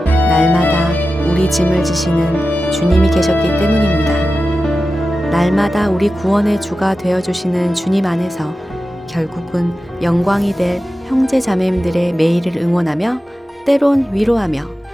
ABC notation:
X:1
M:5/4
L:1/8
Q:1/4=103
K:Emix
V:1 name="Violin"
f2 e d d2 c2 d2 | e8 z2 | z8 z2 | z8 z2 |
z8 z2 |]
V:2 name="Grand piano"
E E D2 D E D E D D | E E D2 D E D E D D | E2 E G F F E F E F | F2 F G F F E F E F |
[EGBe]8- [EGBe]2 |]
V:3 name="Harmonium"
[D,A,E]8- [D,A,E]2- | [D,A,E]8- [D,A,E]2 | z8 z2 | z8 z2 |
z8 z2 |]
V:4 name="Upright bass" clef=bass
D,,8- D,,2 | D,,8- D,,2 | E,,8- E,,2 | B,,,8- B,,,2 |
E,,8- E,,2 |]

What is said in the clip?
날마다 우리 짐을 지시는 주님이 계셨기 때문입니다. 날마다 우리 구원의 주가 되어 주시는 주님 안에서 결국은 영광이 될 형제 자매님들의 매일을 응원하며 때론 위로하며